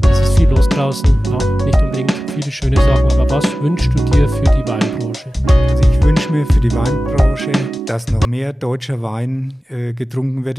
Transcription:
0.02 upright bass F#1, tine electric piano F#3 A3 C#4 F#4, trumpet section A3 F#4 C#5, upright piano C#5, kick, closed hi-hat
0.23 closed hi-hat
0.37 kick, closed hi-hat
0.56 upright piano B4, kick, closed hi-hat
0.71 snare, closed hi-hat
0.92 closed hi-hat
1.04 upright bass G#1, kick, closed hi-hat
1.24 tine electric piano F#3 A3 C#4 F#4, closed hi-hat
1.39 upright bass F#1, upright piano B4, closed hi-hat
1.59 upright piano C#5, closed hi-hat
1.73 upright piano D#5, kick, closed hi-hat
1.90 tine electric piano F#3 A3 C#4 F#4, closed hi-hat
2.09 snare, closed hi-hat
2.28 snare, closed hi-hat
2.42 closed hi-hat
2.62 upright bass C2, closed hi-hat
2.74 upright bass B1, tine electric piano G#3 C#4 D#4 F#4, trumpet section B3 G#4 D#5, upright piano C#5, kick, closed hi-hat
2.96 closed hi-hat
3.10 closed hi-hat
3.29 upright piano B4, closed hi-hat
3.44 snare, closed hi-hat
3.79 upright bass B1, closed hi-hat
3.96 tine electric piano G#3 C#4 D#4 F#4, closed hi-hat
4.11 upright bass G#1, upright piano B4, kick, closed hi-hat
4.32 upright piano C#5
4.46 upright piano D#5, kick, closed hi-hat
4.64 tine electric piano G#3 C#4 D#4 F#4, closed hi-hat
4.81 snare, closed hi-hat
5.01 closed hi-hat
5.14 closed hi-hat
5.34 upright bass C2, closed hi-hat
5.44 tine electric piano G#3 C#4 D#4 F#4, trumpet section B3 G#4 D#5, upright piano C#5
5.49 upright bass B1, kick, closed hi-hat
5.68 closed hi-hat
5.83 kick, closed hi-hat
6.02 upright piano B4, kick, closed hi-hat
6.16 snare, closed hi-hat
6.50 upright bass B1, kick, closed hi-hat
6.70 tine electric piano G#3 C#4 D#4 F#4, closed hi-hat
6.85 upright bass G#1, upright piano B4, closed hi-hat
7.06 upright piano C#5
7.18 upright piano D#5, kick, closed hi-hat
7.39 tine electric piano G#3 C#4 D#4 F#4, closed hi-hat
7.54 snare, closed hi-hat
7.73 closed hi-hat
7.87 closed hi-hat
8.07 upright bass G1, closed hi-hat
8.20 tine electric piano F#3 A3, trumpet section A3 F#4 C#5, kick, closed hi-hat

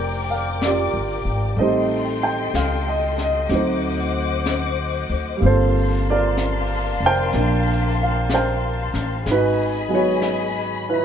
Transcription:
Already playing: upright bass F1, grand piano G3 C4 D4 F4 G4 C5 D5 G5, string section A#4 D5 G5 D6
0.30 grand piano F5
0.62 grand piano F4 G4 D5, brush sweep, snare, hi-hat pedal
0.94 upright bass G1
1.25 upright bass G#1
1.56 upright bass A1, grand piano G3 A3 C4 D#5, string section A4 D#5 G5 C6, brush sweep
1.61 grand piano D#4 G4 C5
2.23 grand piano G5
2.54 upright bass C#2, grand piano F5, brush sweep, snare, hi-hat pedal
2.88 grand piano D#5
3.18 grand piano D#5, snare
3.49 upright bass D2, grand piano F#3 A3 C4 D#4, string section C5 F#5 D6, brush sweep, snare
3.54 grand piano D#4 F#4 C5
4.46 brush sweep, snare, hi-hat pedal
5.10 upright bass D2
5.37 grand piano G3
5.41 upright bass G1, grand piano A#3 C4, string section A#3 F5 A5 C6, brush sweep
5.46 grand piano F4 A4 C5
6.10 grand piano F4 A#4 D5
6.37 brush sweep, snare, hi-hat pedal
7.00 upright bass F1
7.06 grand piano A#4 C5 G5
7.33 upright bass A#1, grand piano A#3 D4, brush sweep, snare
8.03 grand piano F5
8.30 brush sweep, snare, hi-hat pedal
8.34 grand piano A#4 C5 G5
8.94 upright bass A1, snare
9.24 upright bass G#1, string section G#4 D#5 G#5 B5, brush sweep, snare
9.30 grand piano D#4 F#4 B4
9.89 grand piano F#3 G#3 B3 D#5
9.94 grand piano F#4 C#5
10.22 brush sweep, snare, hi-hat pedal
10.89 grand piano E4 F4 B4

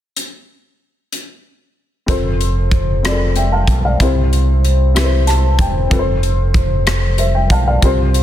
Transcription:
0.17 closed hi-hat
1.12 closed hi-hat
2.06 fingered electric bass F1, upright piano C4 F4 A4 C5, kick, closed hi-hat
2.41 closed hi-hat
2.71 kick, closed hi-hat
3.03 upright piano C4 F4 G#4 D5, cross-stick, closed hi-hat
3.11 upright piano A4
3.36 upright piano E5 G5, closed hi-hat
3.52 upright piano F5 A5
3.67 fingered electric bass B1, kick, closed hi-hat
3.85 upright piano D5 F5
4.00 fingered electric bass C2, upright piano C3 C4 E4 G4 C5, kick, closed hi-hat
4.33 closed hi-hat
4.65 closed hi-hat
4.94 upright piano C4 E4 G4 B4, cross-stick, closed hi-hat
5.04 upright piano C5
5.27 upright piano A5, cross-stick, closed hi-hat
5.59 fingered electric bass E1, upright piano G5, kick, closed hi-hat
5.89 fingered electric bass F1, upright piano C4 F4 A4 B4, kick, closed hi-hat
5.99 upright piano C5
6.23 closed hi-hat
6.54 kick, closed hi-hat
6.87 cross-stick, closed hi-hat
7.18 upright piano C5 E5, closed hi-hat
7.35 upright piano E5 G5
7.50 fingered electric bass B1, upright piano F5 A5, kick, closed hi-hat
7.68 upright piano D5 F5
7.81 fingered electric bass C2, upright piano C3 C4 F4 G4 C5, kick, closed hi-hat
8.14 closed hi-hat

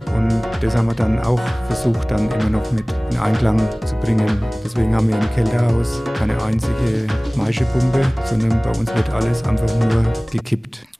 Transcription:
0.07 fm bass F#2, grand piano F#3 F4 F#4 A#4 C#5 F5, kick, closed hi-hat
0.30 fm bass F#1, closed hi-hat, open hi-hat
0.43 grand piano F#3 F4 F#4 A#4 C#5 F5, closed hi-hat
0.53 fm bass F#2, kick, snare, clap, closed hi-hat
0.67 grand piano F#3 F4 F#4 A#4 C#5 F5
0.77 fm bass F#1, closed hi-hat, open hi-hat
0.90 cross-stick, snare, closed hi-hat
1.00 fm bass F#2, grand piano F#3 F4 F#4 A#4 C#5 F5, kick, closed hi-hat
1.23 fm bass F#1, closed hi-hat, open hi-hat
1.37 grand piano F#3 F4 F#4 A#4 C#5 F#5, snare, closed hi-hat
1.47 fm bass F#2, kick, snare, clap, closed hi-hat
1.71 fm bass D#1, grand piano D#3 D#4 F#4 A#4 C#5 D#5, closed hi-hat, open hi-hat
1.84 snare, closed hi-hat
1.94 fm bass D#2, grand piano D#3 D#4 F#4 A#4 C#5 D#5, kick, closed hi-hat
2.17 fm bass D#1, snare, closed hi-hat, open hi-hat
2.31 grand piano D#3 D#4 F#4 A#4 C#5 D#5, cross-stick, closed hi-hat
2.40 fm bass D#2, kick, snare, clap, closed hi-hat
2.54 grand piano D#3 D#4 F#4 A#4 C#5 D#5
2.65 fm bass D#1, closed hi-hat, open hi-hat
2.78 cross-stick, closed hi-hat
2.88 fm bass D#2, grand piano D#3 D#4 F#4 A#4 C#5 D#5, kick, closed hi-hat
3.11 fm bass D#1, snare, closed hi-hat, open hi-hat
3.25 grand piano D#3 D#4 F#4 A#4 C#5 F5, cross-stick, snare, open hi-hat
3.34 fm bass D#2, kick, snare, clap, closed hi-hat
3.58 fm bass D#1, grand piano G#3 D#4 F#4 A#4 C#5 D#5, closed hi-hat, open hi-hat
3.71 snare, closed hi-hat
3.82 fm bass G#1, grand piano G#3 D#4 F#4 G#4 B4 D#5, kick, closed hi-hat
4.05 fm bass G#2, closed hi-hat, open hi-hat
4.18 grand piano G#3 D#4 F#4 G#4 B4 D#5, closed hi-hat
4.28 fm bass G#1, kick, snare, clap, closed hi-hat
4.42 grand piano G#3 D#4 F#4 G#4 B4 D#5
4.52 fm bass G#2, closed hi-hat, open hi-hat
4.64 cross-stick, snare, closed hi-hat
4.75 fm bass G#1, grand piano G#3 D#4 F#4 G#4 B4 D#5, kick, closed hi-hat
4.98 fm bass G#2, closed hi-hat, open hi-hat
5.12 grand piano G#3 D#4 F#4 G#4 B4 F5, snare, closed hi-hat
5.22 fm bass G#1, kick, snare, clap, closed hi-hat
5.46 fm bass G#2, grand piano D#4 F#4 G#4 B4 D#5, closed hi-hat, open hi-hat
5.58 snare, closed hi-hat
5.69 fm bass C#2, grand piano C#3 C#4 F4 G#4 B4 C#5, kick, closed hi-hat
5.92 fm bass C#3, snare, closed hi-hat, open hi-hat
6.06 grand piano C#3 C#4 F4 G#4 B4 C#5, cross-stick, closed hi-hat
6.16 fm bass C#2, kick, snare, clap, closed hi-hat
6.29 grand piano C#3 C#4 F4 G#4 B4 C#5, clap
6.40 fm bass C#3, snare, closed hi-hat, open hi-hat
6.53 kick, cross-stick, closed hi-hat
6.62 fm bass C#2, grand piano C#3 C#4 F4 G#4 B4 C#5, kick, snare, closed hi-hat
6.79 snare
6.86 fm bass C#3, snare, closed hi-hat, open hi-hat
6.94 snare
7.00 open hi-hat
7.09 fm bass C#2, grand piano C#3 C#4 F4 G#4 B4 C#5, kick, snare, clap, closed hi-hat
7.23 snare, closed hi-hat
7.25 snare
7.33 fm bass C#3, open hi-hat
7.41 snare
7.46 closed hi-hat
7.57 fm bass F#2, grand piano F#3 F4 F#4 A#4 C#5 F5, kick, closed hi-hat, crash, shaker
7.70 closed hi-hat
7.80 fm bass F#1, closed hi-hat, open hi-hat, shaker
7.93 grand piano F#3 F4 F#4 A#4 C#5 F5, closed hi-hat, shaker
8.03 fm bass F#2, kick, snare, clap, closed hi-hat, shaker
8.17 grand piano F#3 F4 F#4 A#4 C#5 F5, closed hi-hat
8.27 fm bass F#1, closed hi-hat, open hi-hat, shaker
8.40 cross-stick, snare, closed hi-hat, shaker
8.50 fm bass F#2, grand piano F#3 F4 F#4 A#4 C#5 F5, kick, closed hi-hat, shaker
8.64 closed hi-hat
8.74 fm bass F#1, closed hi-hat, open hi-hat, shaker
8.87 grand piano F#3 F4 F#4 A#4 C#5 F#5, snare, closed hi-hat, shaker
8.97 fm bass F#2, kick, snare, clap, closed hi-hat, shaker
9.11 closed hi-hat
9.21 fm bass D#1, grand piano D#3 D#4 F#4 A#4 C#5 D#5, closed hi-hat, open hi-hat, shaker
9.34 snare, closed hi-hat, shaker
9.44 fm bass D#2, grand piano D#3 D#4 F#4 A#4 C#5 D#5, kick, closed hi-hat, shaker
9.57 closed hi-hat
9.67 fm bass D#1, snare, closed hi-hat, open hi-hat, shaker
9.81 grand piano D#3 D#4 F#4 A#4 C#5 D#5, cross-stick, closed hi-hat, shaker
9.91 fm bass D#2, kick, snare, clap, closed hi-hat, shaker
10.04 grand piano D#3 D#4 F#4 A#4 C#5 D#5, closed hi-hat
10.15 fm bass D#1, closed hi-hat, open hi-hat, shaker
10.28 cross-stick, closed hi-hat, shaker
10.38 fm bass D#2, grand piano D#3 D#4 F#4 A#4 C#5 D#5, kick, closed hi-hat

